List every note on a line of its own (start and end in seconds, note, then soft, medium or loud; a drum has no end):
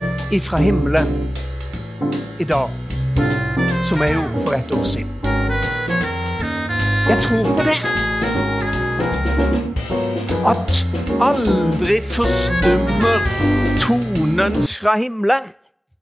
0.00 0.53 C2 medium
0.00 0.38 F3 medium
0.00 0.40 D5 medium
0.18 hi-hat pedal medium
0.18 ride medium
0.43 ride soft
0.55 1.69 C2 medium
0.55 0.80 D3 medium
0.55 0.80 G3 soft
0.55 0.80 C4 soft
0.55 0.80 F4 soft
0.55 0.81 A4 medium
0.55 ride medium
0.82 kick soft
0.96 1.19 D3 soft
0.96 1.20 G3 soft
0.96 1.20 C4 soft
0.96 1.20 F4 soft
0.96 1.20 A4 medium
0.96 hi-hat pedal soft
0.96 ride medium
1.35 hi-hat pedal medium
1.35 ride medium
1.60 ride soft
1.73 2.48 A1 medium
1.73 ride medium
2.01 2.12 D3 medium
2.01 2.12 G3 medium
2.01 2.12 C4 medium
2.01 2.13 F4 medium
2.01 2.13 A4 medium
2.12 hi-hat pedal soft
2.12 ride medium
2.51 2.88 B1 medium
2.51 hi-hat pedal medium
2.51 ride medium
2.90 4.03 C2 medium
2.90 ride medium
3.16 3.52 A2 medium
3.16 3.29 D3 medium
3.16 3.29 G3 medium
3.16 3.29 C4 medium
3.16 3.29 F4 medium
3.16 3.53 F4 medium
3.16 3.29 A4 medium
3.16 kick medium
3.16 ride medium
3.29 hi-hat pedal medium
3.56 3.68 C3 medium
3.56 3.69 F3 medium
3.56 3.68 F3 medium
3.56 3.68 A#3 medium
3.56 3.68 D#4 medium
3.56 3.68 G4 medium
3.56 3.73 D5 medium
3.68 3.93 F3 medium
3.68 3.95 C5 medium
3.68 hi-hat pedal medium
3.68 ride medium
3.93 4.30 C#3 medium
3.93 4.31 A#4 medium
3.93 ride soft
4.07 4.81 D#2 medium
4.07 ride medium
4.34 4.46 G3 medium
4.34 4.46 B3 soft
4.34 4.46 C#4 soft
4.34 4.46 D#4 medium
4.34 4.46 A#4 medium
4.46 hi-hat pedal soft
4.46 ride medium
4.71 4.84 G3 medium
4.71 4.84 B3 medium
4.71 4.84 C#4 medium
4.71 4.84 D#4 medium
4.71 4.84 A#4 medium
4.71 ride medium
4.85 5.21 G1 medium
5.23 5.61 G#1 medium
5.23 5.47 D#3 medium
5.23 5.46 D#3 medium
5.23 5.46 G#3 medium
5.23 5.47 C#4 medium
5.23 5.47 F#4 medium
5.23 5.47 A#4 medium
5.23 5.48 A#4 medium
5.23 ride medium
5.48 5.85 D#3 medium
5.48 5.85 B4 medium
5.62 6.00 A#1 medium
5.62 hi-hat pedal medium
5.62 ride medium
5.87 6.03 F3 medium
5.87 6.05 C#5 medium
5.87 snare soft
5.87 ride soft
6.00 6.38 F2 medium
6.00 6.43 D#3 medium
6.00 6.44 A#4 medium
6.00 hi-hat pedal medium
6.00 ride medium
6.26 ride medium
6.39 6.77 D#2 medium
6.39 6.66 F#2 medium
6.39 6.66 D#4 medium
6.39 ride medium
6.66 7.40 G#2 medium
6.66 7.41 F4 loud
6.79 7.17 G#1 medium
6.79 hi-hat pedal medium
6.79 ride medium
7.04 7.17 D#3 medium
7.04 7.17 G#3 medium
7.04 7.17 C#4 medium
7.04 7.18 F#4 medium
7.04 7.18 A#4 medium
7.04 ride soft
7.18 7.56 A#1 medium
7.18 ride medium
7.43 7.56 D#3 medium
7.43 7.56 G#3 medium
7.43 7.56 C#4 medium
7.43 7.56 F#4 medium
7.43 7.57 A#4 medium
7.43 snare medium
7.57 7.94 B1 medium
7.57 7.69 A#2 medium
7.57 7.69 F#4 medium
7.57 ride medium
7.71 snare soft
7.82 8.23 B2 medium
7.82 8.25 G#4 medium
7.82 snare soft
7.95 8.33 A1 medium
7.95 hi-hat pedal medium
7.95 ride medium
8.21 8.62 D#3 medium
8.21 8.63 A#4 medium
8.21 snare medium
8.21 ride medium
8.34 8.72 G#1 medium
8.34 8.93 D#3 medium
8.34 8.94 G#3 medium
8.34 8.94 C#4 medium
8.34 8.94 F#4 medium
8.34 8.94 A#4 medium
8.34 hi-hat pedal medium
8.60 9.01 B2 medium
8.60 9.02 G#4 medium
8.60 ride soft
8.73 9.11 B1 medium
8.73 ride medium
8.98 9.51 D#3 medium
8.98 9.11 F3 medium
8.98 9.11 A#3 medium
8.98 9.11 D#4 medium
8.98 9.11 G#4 medium
8.98 9.52 A#4 medium
8.98 9.12 B4 medium
8.98 snare medium
9.11 9.49 C#2 medium
9.11 hi-hat pedal medium
9.25 snare medium
9.37 9.50 D#3 medium
9.37 9.50 G#3 medium
9.37 9.50 C#4 medium
9.37 9.50 F#4 medium
9.37 9.50 A#4 medium
9.37 snare medium
9.51 9.74 D#2 medium
9.51 snare medium
9.76 muted upright bass stroke soft
9.76 kick medium
9.76 crash medium
9.90 10.27 G#2 medium
9.90 10.12 F#3 medium
9.90 10.13 B3 medium
9.90 10.13 F4 medium
9.90 10.13 A#4 medium
9.90 10.13 C#5 medium
10.15 snare soft
10.28 10.67 F#2 medium
10.28 10.51 F3 medium
10.28 10.52 A#3 medium
10.28 10.52 D#4 medium
10.28 10.52 G#4 medium
10.28 10.52 B4 medium
10.28 hi-hat pedal soft
10.28 ride medium
10.54 ride soft
10.68 11.05 F2 medium
10.68 hi-hat pedal medium
10.68 ride medium
10.93 snare medium
11.06 11.44 D#2 medium
11.06 11.30 D#3 medium
11.06 11.30 G#3 medium
11.06 11.30 C#4 medium
11.06 11.31 F#4 medium
11.06 11.31 A#4 medium
11.06 ride medium
11.20 snare soft
11.32 snare soft
11.45 11.83 D2 medium
11.45 11.69 F3 medium
11.45 11.69 A#3 medium
11.45 11.69 D#4 medium
11.45 11.69 G#4 medium
11.45 11.69 B4 medium
11.45 ride medium
11.71 snare soft
11.84 12.21 C#2 medium
11.84 hi-hat pedal medium
11.84 ride medium
12.10 snare soft
12.10 ride soft
12.23 12.60 B1 medium
12.23 12.50 A#2 medium
12.23 12.46 F#3 medium
12.23 12.46 B3 medium
12.23 12.46 F4 medium
12.23 12.50 F#4 medium
12.23 12.46 A#4 medium
12.23 12.46 C#5 medium
12.23 ride medium
12.49 12.62 F3 medium
12.49 12.61 C#5 loud
12.61 12.98 A#1 medium
12.61 12.84 D#3 medium
12.61 12.74 D#3 medium
12.61 12.84 G#3 medium
12.61 12.85 C#4 medium
12.61 12.85 F#4 medium
12.61 12.73 B4 medium
12.61 12.85 C#5 medium
12.61 hi-hat pedal medium
12.61 ride medium
12.87 13.01 C#3 medium
12.87 13.03 A#4 medium
12.87 ride soft
12.99 13.37 F#1 medium
12.99 13.26 B2 medium
12.99 13.27 G#4 medium
12.99 snare soft
12.99 hi-hat pedal medium
12.99 ride medium
13.25 14.03 B2 medium
13.25 14.03 G4 medium
13.25 kick medium
13.25 crash medium
13.39 13.75 G1 medium
13.39 13.62 D#3 medium
13.39 13.62 G3 medium
13.39 13.62 B3 medium
13.39 13.62 D4 medium
13.39 13.62 F4 medium
13.64 snare medium
13.76 14.14 B1 medium
13.76 hi-hat pedal medium
13.76 ride medium
14.02 ride soft
14.15 14.53 D2 medium
14.15 ride medium
14.40 snare soft
14.54 14.66 C2 medium
14.54 14.66 D#3 medium
14.54 14.66 A3 medium
14.54 14.66 D4 medium
14.54 14.66 G4 medium
14.54 14.66 C5 medium
14.54 ride medium